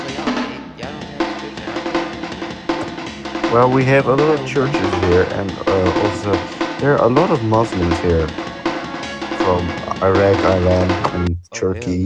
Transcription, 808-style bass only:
0.08 0.66 C#2 medium
0.64 0.81 G#1 medium
0.83 2.31 C#2 loud
2.69 3.05 G#1 loud
3.07 3.61 C#2 medium
3.62 3.79 C#2 medium
3.81 5.29 C#2 loud
5.68 6.03 G#1 loud
6.05 6.78 G#1 medium
6.79 8.27 C#2 loud
8.65 9.01 G#1 loud
9.03 9.57 C#2 medium
9.59 9.76 C#2 medium
9.77 11.25 C#2 loud

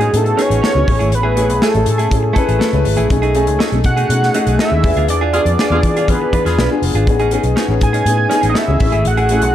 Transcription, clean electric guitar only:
0.00 0.11 C#4 soft
0.00 0.12 D#4 medium
0.00 0.12 G#4 medium
0.13 muted clean electric guitar stroke soft
0.24 muted clean electric guitar stroke soft
0.37 0.49 C#4 medium
0.37 0.49 D#4 medium
0.37 0.48 G#4 medium
0.49 0.60 C#4 soft
0.49 0.61 D#4 soft
0.49 0.63 G#4 medium
0.62 0.80 C#4 medium
0.62 0.74 D#4 medium
0.62 0.74 A4 medium
0.74 muted clean electric guitar stroke soft
0.87 muted clean electric guitar stroke soft
0.99 1.11 A3 soft
0.99 1.11 E4 medium
0.99 1.12 G#4 soft
1.12 muted clean electric guitar stroke soft
1.23 1.35 A3 medium
1.23 1.35 E4 medium
1.23 1.36 G#4 medium
1.36 1.51 A3 medium
1.36 1.49 E4 medium
1.36 1.48 G#4 medium
1.49 muted clean electric guitar stroke soft
1.62 1.80 A3 medium
1.62 1.74 E4 medium
1.62 1.73 G#4 medium
1.74 muted clean electric guitar stroke soft
1.86 muted clean electric guitar stroke soft
1.98 2.09 A3 medium
1.98 2.09 E4 soft
1.98 2.10 G#4 medium
2.10 muted clean electric guitar stroke soft
2.23 muted clean electric guitar stroke soft
2.33 2.47 A3 medium
2.33 2.47 E4 medium
2.33 2.46 A4 medium
2.47 2.58 A3 soft
2.47 2.59 E4 medium
2.47 2.60 G#4 medium
2.59 2.78 A3 medium
2.59 2.72 E4 medium
2.59 2.72 A4 medium
2.72 muted clean electric guitar stroke soft
2.85 muted clean electric guitar stroke soft
2.97 3.08 A3 medium
2.97 3.10 E4 medium
2.97 3.09 G#4 medium
3.09 muted clean electric guitar stroke soft
3.22 3.33 A3 medium
3.22 3.34 D#4 medium
3.22 3.35 G#4 medium
3.34 3.49 A3 medium
3.34 3.47 D#4 medium
3.34 3.46 G#4 medium
3.47 muted clean electric guitar stroke soft
3.59 3.77 A3 medium
3.59 3.71 D#4 medium
3.59 3.70 G#4 medium
3.72 muted clean electric guitar stroke soft
3.84 muted clean electric guitar stroke soft
3.97 4.09 A3 soft
3.97 4.10 D#4 medium
3.97 4.10 G#4 medium
4.10 muted clean electric guitar stroke soft
4.22 muted clean electric guitar stroke soft
4.35 4.48 A3 medium
4.35 4.47 D#4 medium
4.35 4.46 G#4 medium
4.47 4.59 A3 soft
4.47 4.60 D#4 medium
4.47 4.61 G#4 medium
4.60 4.78 A3 medium
4.60 4.72 D#4 medium
4.60 4.72 A4 medium
4.72 muted clean electric guitar stroke soft
4.84 muted clean electric guitar stroke soft
4.97 5.08 D4 soft
4.97 5.09 F4 medium
4.97 5.09 G#4 medium
5.21 5.33 D4 medium
5.21 5.33 F4 medium
5.21 5.35 G#4 medium
5.34 5.48 D4 medium
5.34 5.47 F4 medium
5.34 5.46 G#4 medium
5.47 muted clean electric guitar stroke soft
5.59 5.77 D4 medium
5.59 5.72 F4 medium
5.59 5.71 G#4 medium
5.73 muted clean electric guitar stroke soft
5.85 muted clean electric guitar stroke soft
5.97 6.08 D4 medium
5.97 6.08 F4 medium
5.97 6.09 G#4 medium
6.22 muted clean electric guitar stroke soft
6.33 6.46 D4 medium
6.33 6.45 F4 medium
6.33 6.45 B4 medium
6.45 6.57 D4 soft
6.45 6.58 F4 medium
6.45 6.59 G#4 medium
6.58 6.76 D4 medium
6.58 6.71 F4 medium
6.58 6.71 B4 medium
6.71 muted clean electric guitar stroke soft
6.84 muted clean electric guitar stroke soft
6.95 7.07 D4 soft
6.95 7.08 F4 medium
6.95 7.08 G#4 medium
7.08 muted clean electric guitar stroke soft
7.20 7.30 C#4 medium
7.20 7.32 D#4 medium
7.20 7.33 G#4 medium
7.32 7.46 C#4 medium
7.32 7.45 D#4 medium
7.32 7.43 G#4 medium
7.45 muted clean electric guitar stroke soft
7.56 7.74 C#4 medium
7.56 7.68 D#4 medium
7.56 7.67 G#4 medium
7.68 muted clean electric guitar stroke soft
7.81 muted clean electric guitar stroke soft
7.93 8.05 C#4 soft
7.93 8.05 D#4 soft
7.93 8.06 G#4 medium
8.06 muted clean electric guitar stroke soft
8.18 muted clean electric guitar stroke soft
8.29 8.42 C#4 medium
8.29 8.41 D#4 medium
8.29 8.40 G#4 medium
8.41 8.52 C#4 medium
8.41 8.54 D#4 medium
8.41 8.55 G#4 medium
8.54 8.73 C#4 medium
8.54 8.67 D#4 medium
8.54 8.67 A4 medium
8.67 muted clean electric guitar stroke soft
8.80 muted clean electric guitar stroke soft
8.92 9.04 A3 soft
8.92 9.04 E4 medium
8.92 9.05 G#4 soft
9.05 muted clean electric guitar stroke soft
9.17 9.29 A3 medium
9.17 9.30 E4 medium
9.17 9.30 G#4 medium
9.30 9.44 A3 medium
9.30 9.43 E4 medium
9.30 9.41 G#4 medium
9.43 muted clean electric guitar stroke soft

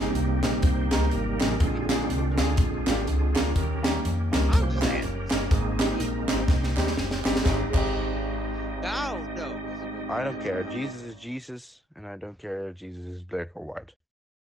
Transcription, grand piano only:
0.00 0.39 G#2 medium
0.43 0.55 G#3 medium
0.43 0.55 C4 medium
0.43 0.56 D#4 medium
0.43 0.56 G4 medium
0.43 0.56 A#4 medium
0.91 1.04 G#3 medium
0.91 1.04 C4 medium
0.91 1.04 D#4 medium
0.91 1.04 G4 medium
0.91 1.04 A#4 medium
1.39 1.52 G#3 medium
1.39 1.52 C4 medium
1.39 1.53 D#4 medium
1.39 1.53 G4 medium
1.39 1.53 G#4 medium
1.60 2.34 A#2 medium
1.89 2.01 G#3 medium
1.89 2.01 A#3 medium
1.89 2.02 D4 medium
1.89 2.02 F4 medium
1.89 2.02 G#4 medium
2.37 2.50 G#3 medium
2.37 2.50 A#3 medium
2.37 2.50 D4 medium
2.37 2.51 F4 medium
2.37 2.51 G#4 medium
2.87 2.99 G#3 medium
2.87 2.99 A#3 medium
2.87 2.99 D4 medium
2.87 2.99 F4 medium
2.87 3.00 G4 medium
3.35 3.47 G#3 medium
3.35 3.47 A#3 medium
3.35 3.48 D4 medium
3.35 3.48 F4 medium
3.35 3.48 A#4 medium
3.55 4.29 D#3 medium
3.82 3.95 G3 medium
3.82 3.96 A#3 medium
3.82 3.96 C#4 medium
3.82 3.96 D#4 medium
3.82 3.96 G4 medium
4.32 4.45 G3 medium
4.32 4.45 A#3 medium
4.32 4.45 C#4 medium
4.32 4.45 D#4 medium
4.32 4.45 A#4 medium
4.81 4.94 G3 medium
4.81 4.94 A#3 medium
4.81 4.94 C#4 medium
4.81 4.94 D#4 medium
4.81 4.94 F4 medium
5.29 5.42 G3 medium
5.29 5.43 A#3 medium
5.29 5.43 C#4 medium
5.29 5.43 D#4 medium
5.29 5.43 A#4 medium
5.51 6.24 G#2 medium
5.79 5.91 G3 medium
5.79 5.91 G#3 medium
5.79 5.92 C4 medium
5.79 5.92 D#4 medium
5.79 5.92 G4 medium
6.27 6.40 G3 medium
6.27 6.40 G#3 medium
6.27 6.40 C4 medium
6.27 6.40 D#4 medium
6.27 6.41 G4 medium
6.76 6.89 G3 medium
6.76 6.89 G#3 medium
6.76 6.89 C4 medium
6.76 6.89 D#4 medium
6.76 6.90 G4 medium
7.24 7.37 G3 medium
7.24 7.37 G#3 medium
7.24 7.38 C4 medium
7.24 7.38 D#4 medium
7.24 7.38 G4 medium
7.42 7.62 G#1 medium
7.42 7.60 G#3 medium
7.42 7.61 C4 medium
7.47 7.62 D#4 medium
7.47 7.63 G4 loud
7.70 11.17 G#1 medium
7.70 11.14 G#3 medium
7.70 11.16 C4 medium
7.75 11.19 D#4 medium
7.75 11.21 G4 loud

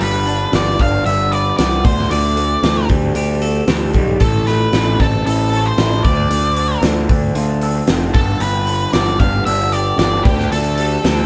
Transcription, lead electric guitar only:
0.01 0.55 B4 medium
0.55 0.81 D5 medium
0.81 1.05 F5 medium
1.06 1.33 E5 loud
1.32 1.56 D5 medium
1.57 1.85 D5 medium
1.85 2.11 C5 medium
2.12 2.86 D5 medium
4.21 4.45 A4 medium
4.47 5.01 B4 medium
5.00 5.24 A4 medium
5.26 5.67 A4 medium
5.66 6.04 C5 medium
6.04 6.79 D5 medium
8.14 8.41 A4 medium
8.40 8.89 B4 medium
8.94 9.20 D5 medium
9.19 9.45 F5 medium
9.45 9.73 E5 medium
9.72 9.98 D5 medium
9.99 10.26 D5 medium
10.24 10.51 G4 medium
10.52 11.25 A4 medium

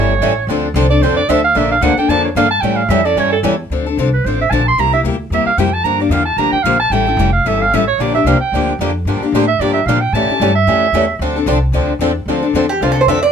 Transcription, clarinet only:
0.00 0.54 C#5 medium
0.90 1.03 D5 loud
1.02 1.16 C5 medium
1.16 1.31 D5 loud
1.29 1.44 E5 loud
1.44 1.59 F5 loud
1.57 1.70 E5 medium
1.71 1.84 F5 loud
1.82 1.97 F#5 medium
1.98 2.11 G5 loud
2.09 2.23 A5 loud
2.24 2.38 C#5 medium
2.37 2.50 F5 loud
2.51 2.62 A5 loud
2.61 2.78 G5 loud
2.76 2.91 F5 medium
2.89 3.07 E5 medium
3.05 3.20 D5 loud
3.19 3.32 C#5 loud
3.32 3.39 A4 loud
4.13 4.27 B4 medium
4.25 4.40 C5 medium
4.41 4.52 E5 loud
4.51 4.66 A5 medium
4.68 4.81 C6 loud
4.79 4.93 A#5 loud
4.93 5.00 E5 loud
5.34 5.46 E5 medium
5.46 5.60 F5 loud
5.58 5.74 G5 loud
5.73 5.86 A5 loud
5.84 6.00 A#5 loud
6.01 6.13 D5 medium
6.12 6.25 F5 loud
6.25 6.40 A5 loud
6.38 6.52 A#5 loud
6.52 6.64 G5 loud
6.63 6.79 F5 medium
6.80 6.93 A5 loud
6.92 7.32 G5 loud
7.32 7.48 F5 medium
7.47 7.62 E5 medium
7.61 7.76 F5 loud
7.74 7.87 E5 medium
7.87 8.02 C#5 medium
8.00 8.14 D5 medium
8.15 8.28 E5 loud
8.26 8.39 F5 medium
8.40 8.76 G5 medium
9.48 9.62 E5 loud
9.60 9.72 D5 medium
9.73 9.87 E5 medium
9.86 10.02 F5 medium
10.01 10.15 G5 loud
10.14 10.54 A5 loud
10.55 11.16 E5 loud

